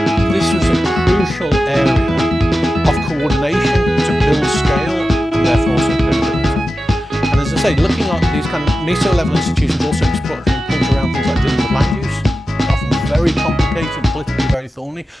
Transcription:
Already playing: G#2 E4
0.06 C#4 E4 G#4 G#5, snare, low agogo
0.17 F#2 G#4, kick, shekere
0.30 C#5, high conga
0.39 E2 G#3 C#4 E4 G#4, low conga, low agogo, shekere
0.52 E5, high conga
0.62 E2 G#3 B3 E4 G#4, kick, snare, shekere
0.73 B4, snare
0.84 F#4 G#4, snare, low agogo, shekere
0.95 E2 B3 E4 E5, high conga
1.06 G#3 B3 E4 G#4, kick, snare, low agogo, shekere
1.19 G#5, high conga
1.28 B1 G#3 B3 E4, low conga, shekere
1.42 B4
1.51 G#4, kick, snare, high conga, low agogo, shekere
1.73 B1 G#3 B3 E4 G#4, snare, shekere
1.85 E4 G#5, muted clean electric guitar stroke, snare, low agogo
1.96 G#4, kick, shekere
2.08 E2 B4, high conga
2.17 E4 G#4, snare, low conga, low agogo, shekere
2.31 E2 E5, high conga
2.41 E2 G#4, kick, shekere
2.52 B4, snare
2.63 G#4, snare, low agogo, shekere
2.75 E2 B3 E4 E5, high conga
2.85 G#3 B3 E4 G#4, kick, snare, low agogo, shekere
2.97 G#5, high conga
3.08 B1 G#3 B3 E4, low conga, shekere
3.20 B4
3.30 G#4, kick, snare, high conga, low agogo, shekere
3.52 B1 G#3 B3 E4 G#4, shekere
3.64 B3 E4 G#5, snare, low agogo
3.75 G#4, kick, shekere
3.87 E2 B4, high conga
3.97 G#3 B3 E4 B4, snare, low conga, low agogo, shekere
4.09 E2 E5, high conga
4.20 C#2 G#3 C#4 E4 G#4, kick, snare, shekere
4.32 C#5, snare
4.42 F#4 G#4, snare, low agogo, shekere
4.54 C#2 E4 E5, high conga
4.65 G#3 C#4 E4 G#4, kick, snare, low agogo, shekere
4.76 G#5, high conga
4.86 G#1 G#3 C#4 E4, low conga, shekere
5.00 C#5
5.09 G#4, kick, snare, high conga, low agogo, shekere
5.31 G#1 G#3 E4 G#4, shekere
5.44 C#4 E4 G#5, snare, low agogo
5.54 G#4, kick, shekere
5.66 C#2 C#5, high conga
5.77 G#3 C#4 E4 G#4, snare, low conga, low agogo, shekere
5.89 C#2 E5, snare, high conga
5.99 C#2 G#4, kick, shekere
6.11 C#5, snare
6.22 G#4, snare, low agogo, shekere
6.33 C#2 C#4 E4 E5, low conga
6.43 G#3 C#4 G#4, kick, snare, low agogo, shekere
6.56 G#5, high conga
6.67 G#1 E4, low conga, shekere
6.77 C#5
6.88 G#4, kick, snare, high conga, low agogo, shekere
7.10 G#1 G#3 C#4 E4 G#4, snare, shekere
7.23 E4 G#5, muted clean electric guitar stroke, snare, low agogo
7.33 G#4, kick, high conga, shekere
7.45 C#2 C#5, high conga
7.56 G#3 C#4 E4 G#4, snare, low conga, low agogo
7.67 D#2 E5, low conga
7.78 E2 G#3 B3, muted clean electric guitar stroke, kick, crash, shekere
7.89 snare
8.00 snare, low agogo, shekere
8.11 E2 B3 E4, high conga
8.22 B3 E4 F#4, muted clean electric guitar stroke, kick, snare, low agogo, shekere
8.35 high conga
8.45 B1 G#3 B3 E4, low conga, shekere
8.67 kick, snare, high conga, low agogo, shekere
8.90 B1 G#3 B3 E4 G#4
9.01 B3 E4, snare, low agogo
9.12 F#4, kick, shekere
9.24 E2, high conga
9.34 G#3 B3 E4, snare, low conga, low agogo, shekere
9.46 E2, high conga
9.57 E2, kick, shekere
9.69 snare
9.80 snare, low agogo, shekere
9.91 E2 B3 E4, high conga
10.02 G#3 B3 E4, kick, snare, low agogo, shekere
10.14 high conga
10.24 B1 G#3 B3 E4, low conga, shekere
10.46 F#4, kick, snare, high conga, low agogo, shekere
10.68 B1 G#3 B3 E4, snare, shekere
10.81 B3, snare, low agogo
10.92 kick, shekere
11.03 E2, high conga
11.14 G#3 B3 E4 G#4, low conga, low agogo, shekere
11.25 E2, snare, high conga
11.36 C#2 G#3 E4 F#4, muted clean electric guitar stroke, kick, shekere
11.47 snare
11.58 E4, snare, low agogo, shekere
11.69 C#2 C#4 E4, high conga
11.79 G#3 C#4 E4, kick, snare, low agogo, shekere
11.92 high conga
12.02 G#1 G#3 C#4 E4, low conga, shekere
12.24 kick, snare, high conga, low agogo, shekere
12.47 G#1 G#3 C#4 E4, shekere
12.59 C#4 E4, snare, low agogo
12.70 C#5, kick, shekere
12.81 C#2, high conga
12.91 G#3 C#4 E4, snare, low conga, low agogo, shekere
13.03 C#2, snare, high conga
13.15 C#2, kick, shekere
13.27 snare
13.37 D#5, snare, low agogo, shekere
13.48 C#2 C#4 E4, high conga, low conga
13.59 G#3 C#4 E4 C#5, kick, snare, low agogo, shekere
13.71 high conga
13.82 G#1 G#3 C#4 E4 B4, low conga, shekere
14.04 kick, snare, low agogo, shekere
14.27 B1 G#3 C#4 E4, shekere
14.38 C#4 E4, snare, low agogo
14.50 C#2, kick, shekere

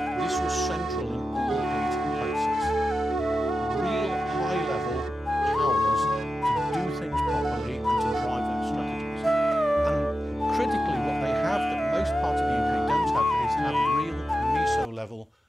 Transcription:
Already playing: D2 A2 D3
0.07 G#5
0.12 F#5
0.17 F#4
0.30 F#4
0.35 D2
0.91 A2
1.34 G#5
1.48 D3 G#4 F#5
1.62 F#4
2.04 D3
2.33 A5
2.51 A4
2.62 D2 G#5
2.70 G#5 A5
2.91 F#5
3.09 F#4
3.18 A2 E5
3.49 F#5
3.68 F#4
3.74 D3 G#4
3.80 F#4 E5
4.09 F#5
4.24 F#4
4.32 D3
4.91 D2
5.26 G#5
5.41 G#4
5.47 A2
5.55 C#6
5.69 C#5
6.02 D3
6.42 B5
6.55 D3 B4 A5
6.70 A4 F#5
6.85 F#4
7.11 D2 B5
7.26 B4 A5
7.41 A4 F#5
7.67 A2
7.85 B5
7.97 B4 A5
8.11 A2 A4 F#5
8.70 D3
9.23 D3 E5
9.52 D5
9.76 D2
10.32 A2
10.41 A5
10.69 G#5
10.87 D3
10.96 F#5
11.15 F#5
11.22 E5
11.42 D3
11.49 F#5
11.70 F#5
11.79 E5
11.98 D2
12.05 F#5
12.49 A2
12.89 B5
13.04 D3 A5
13.16 C#6
13.31 B5
13.44 A5
13.57 D3 G#5
13.73 B5
13.86 C#6
14.10 D2
14.29 A5
14.33 G#5
14.43 A5
14.56 G#5
14.65 A2

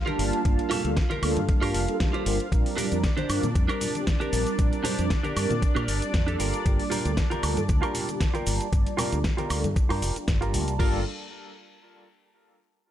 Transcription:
Already playing: F4 F5
0.06 G3 A#3 D4 F4 G4 A#4 A5, closed hi-hat, high conga
0.19 G1, open hi-hat
0.33 closed hi-hat
0.44 G1 G3 A#3 D4 F4 A5, kick, closed hi-hat
0.59 closed hi-hat
0.70 F4 G4 A4, open hi-hat, low conga, high woodblock
0.84 D2 G3 A#3 D4 F4 A4, closed hi-hat
0.97 kick, snare, closed hi-hat
1.10 F4 G4 A#4, closed hi-hat, high conga
1.22 D2 G3 A#3 D4 F4 A4, open hi-hat, high woodblock
1.36 G2, closed hi-hat, high conga
1.48 G3 A#3 D4 F4 A5, kick, closed hi-hat
1.61 G2 F4 G4 A#4, open hi-hat, high woodblock
1.74 F1, open hi-hat
1.88 G3 A#3 D4 F4 A4, closed hi-hat
1.99 G3 A#3 D4 F4 A4, kick, snare, closed hi-hat
2.13 F4 G4 C5, closed hi-hat
2.25 G1 G3 A#3 D4 F4 A#4, open hi-hat
2.40 closed hi-hat
2.51 A#1 G3 C4 D4 F4 A#4 D5, kick, closed hi-hat, shaker
2.66 open hi-hat, shaker
2.77 D4 G4 A#4, open hi-hat, low conga, shaker
2.91 F2 G3 C4 D4 F4 A#4, closed hi-hat, shaker
3.04 kick, snare, closed hi-hat, shaker
3.17 D4 G4 C5, closed hi-hat, high conga, shaker
3.29 G2 G3 C4 D4 F4 A#4, open hi-hat, high woodblock, shaker
3.43 A#2, closed hi-hat, high conga, shaker
3.55 F2 G3 C4 D4 F4 A#4, kick, closed hi-hat, shaker
3.68 D4 G4 A#4, closed hi-hat, high woodblock, shaker
3.81 open hi-hat, low conga, shaker
3.94 G3 C4 D4 F4 G4, closed hi-hat, high conga, shaker
4.07 kick, snare, closed hi-hat, shaker
4.20 G3 C4 D4 F4 G4 A#4, closed hi-hat, high conga, shaker
4.33 A#1, open hi-hat, shaker
4.47 closed hi-hat, shaker
4.58 A#1 G3 C4 D4 F4 A#4, kick, closed hi-hat, shaker
4.73 closed hi-hat, shaker
4.84 D4 G4 C5, open hi-hat, low conga, shaker
4.98 F2 G3 C4 D4 F4 A#4, closed hi-hat, shaker
5.10 kick, snare, closed hi-hat, shaker
5.23 D4 G4 A#4, closed hi-hat, high conga, shaker
5.36 G2 G3 C4 D4 F4 A#4, open hi-hat, high woodblock, shaker
5.50 A#2, closed hi-hat, high conga, shaker
5.62 G3 C4 D4 F4 A#4, kick, closed hi-hat, shaker
5.75 A#2 D4 G4 A#4, closed hi-hat, high woodblock, shaker
5.88 G1, open hi-hat, shaker
6.02 G3 C4 D4 F4 G4, muted fingered electric bass stroke, closed hi-hat, shaker
6.14 F2, kick, snare, closed hi-hat, shaker
6.26 G3 A#3 D4 F4 G4 A4, closed hi-hat, shaker
6.38 G1 F4 G4 A#4, open hi-hat, shaker
6.54 closed hi-hat, shaker
6.65 G1 G3 A#3 D4 F4 A5, kick, closed hi-hat, shaker
6.79 open hi-hat, shaker
6.90 F4 G4 A#4, open hi-hat, low conga, shaker
7.05 D2 G3 A#3 D4 F4 A4, closed hi-hat, shaker
7.17 kick, snare, closed hi-hat, shaker
7.30 F4 G4 A#4, closed hi-hat, high conga, shaker
7.43 D2 G3 A#3 D4 F4 A4, open hi-hat, high woodblock, shaker
7.57 G2, closed hi-hat, high conga, shaker
7.69 D2 G3 A#3 D4 F4 A5, kick, closed hi-hat, shaker
7.82 F4 G4 A#4, closed hi-hat, high woodblock, shaker
7.95 open hi-hat, low conga, shaker
8.08 G3 A#3 D4 F4 G4, closed hi-hat, high conga, shaker
8.20 kick, snare, closed hi-hat, shaker
8.34 G3 A#3 D4 F4 G4 A#4 A5, closed hi-hat, high conga, shaker
8.47 G1, open hi-hat, shaker
8.61 closed hi-hat, shaker
8.72 G1 G3 A#3 D4 F4 A5, kick, closed hi-hat, shaker
8.86 closed hi-hat, shaker
8.97 F4 G4 A#4, open hi-hat, low conga, high woodblock, shaker
9.12 D2 G3 A#3 D4 F4 A4, closed hi-hat, shaker
9.24 kick, snare, closed hi-hat, shaker
9.37 F4 G4 A#4, closed hi-hat, high conga, shaker
9.50 D2 G3 A#3 D4 F4 A4, open hi-hat, high woodblock, shaker
9.64 G2, closed hi-hat, high conga, shaker
9.76 G3 A#3 D4 F4 A5, kick, closed hi-hat, shaker
9.89 G2 F4 G4 A#4, open hi-hat, high woodblock, shaker
10.02 F1, open hi-hat, shaker
10.15 G3 A#3 D4 F4 G4, muted fingered electric bass stroke, closed hi-hat, shaker
10.28 G1, kick, snare, closed hi-hat, shaker
10.41 G3 A#3 D4 F4 G4 A#4 A5, closed hi-hat, shaker
10.54 D2, open hi-hat, shaker
10.67 C2, closed hi-hat, shaker
10.78 G1 G3 A#3 D4 F4 G4 A4 A#4, kick, crash

